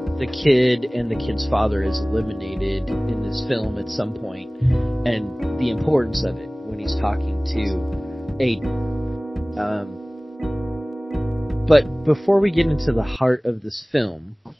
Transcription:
Already playing: synth keys C#4 D#4 F#4 A#4 B4
0.07 upright bass D#2
0.42 upright bass B1
0.98 muted upright bass stroke
1.11 upright bass C#2, synth keys C#4 D#4 F#4
1.16 synth keys A#4
1.82 synth keys C#4 D#4 F#4
1.86 synth keys C#5
2.21 upright bass D#2
2.56 upright bass G1
2.88 synth keys B3 D#4 F#4
2.92 upright bass G#1, synth keys A#4
3.63 upright bass D#2
4.70 upright bass G#1, synth keys B3 D#4 F#4
4.74 synth keys B4
5.40 upright bass D#2, synth keys C#4 D#4 F#4
5.44 synth keys A#4
5.78 upright bass D#2
6.14 upright bass B1
6.69 muted upright bass stroke
6.82 upright bass C#2, synth keys C#4 D#4 E4
6.86 synth keys A#4
6.91 synth keys F#4
7.54 synth keys C#4 D#4 F#4
7.58 synth keys A#4
7.92 upright bass D#2
8.28 upright bass G1
8.62 upright bass G#1, synth keys B3 D#4 F#4
8.66 synth keys A#4
9.36 upright bass D#2
10.40 upright bass G#1, synth keys B3 D#4 F#4
10.44 synth keys A#4
11.11 upright bass G#1, synth keys B3 D#4 F#4
11.15 synth keys A#4
11.50 upright bass G#1
11.85 upright bass E1
12.41 muted upright bass stroke
12.56 upright bass F#1, synth keys B3 D#4 F#4
12.60 synth keys B4

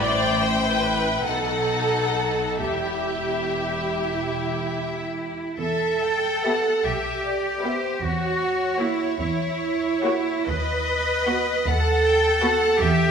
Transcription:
0.00 double bass section A1, cello section A2, violin section E4 C5 G5, viola section D5
0.42 viola section C5
0.64 violin section B4
0.84 viola section B4
1.25 double bass section B1, cello section B2, violin section D#4 A4 F#5, viola section A4
2.62 double bass section E1, cello section E2, violin section E4 G4 E5, viola section G4
4.04 cello section E4
5.59 double bass section E2, cello section A4, violin section E5
6.02 violin section G5
6.44 viola section B3 G4, violin section B4 E5 F#5
6.84 double bass section B1, cello section G4, violin section E5
7.24 violin section D5
7.63 viola section B3 G4, violin section B4 C5 E5
8.01 double bass section E2, cello section F#4, violin section C#5
8.78 viola section A#3 F#4, cello section E4, violin section C#5 F#5
9.18 double bass section E2, cello section E4
10.03 viola section A#3 F#4, violin section C#5 F#5
10.47 double bass section D#2, cello section B4, violin section D#5
11.26 viola section B3 F#4, violin section B4 F#5
11.67 double bass section D#2, cello section A4, violin section F#5
12.05 violin section G5
12.43 viola section B3 F#4, violin section B4 F#5
12.80 double bass section E2, cello section G4, violin section E5

